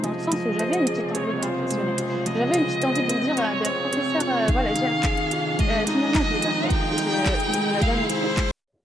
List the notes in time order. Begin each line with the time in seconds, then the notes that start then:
Already playing: C3 F4 G#4, riser
0.03 C#2 C#3 F3 D#5, closed hi-hat
0.32 F3, closed hi-hat
0.59 C5, closed hi-hat
0.73 closed hi-hat
0.87 G#4, closed hi-hat
1.15 C4 C#5, closed hi-hat
1.43 F4 C5, closed hi-hat
1.71 G#3, closed hi-hat
1.98 F4, closed hi-hat
2.26 F3 D#5, closed hi-hat
2.54 F4, closed hi-hat
2.82 C5, closed hi-hat
2.95 closed hi-hat
3.09 C4, closed hi-hat
3.37 C4 C#5, closed hi-hat
3.65 C5 C#5, closed hi-hat
3.93 C4, closed hi-hat
4.20 F4, closed hi-hat
4.48 F2 D#3 F5, kick, closed hi-hat
4.76 D#3, closed hi-hat
5.03 G#4, kick, clap, closed hi-hat
5.17 closed hi-hat
5.31 F4, closed hi-hat
5.55 F4, kick, closed hi-hat
5.59 G#3 D#5
5.87 D#4 D#5, closed hi-hat
6.15 F3, kick, clap, closed hi-hat
6.42 D#4, closed hi-hat
6.70 D#3 G5, kick, closed hi-hat
6.98 D#4, closed hi-hat
7.26 G#4, kick, clap, closed hi-hat
7.40 closed hi-hat
7.54 G#3, closed hi-hat
7.81 G#3 F5, kick, closed hi-hat
8.09 G#4 C5, closed hi-hat
8.37 G#3, kick, clap, closed hi-hat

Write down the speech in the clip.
dans le sens où j'avais une petite envie de l'impressionner. J'avais une petite envie de lui dire, ah, ben, professeur, euh, voilà, j'ai appris. Euh, finalement, je ne l'ai pas fait. Je, il ne l'a jamais su.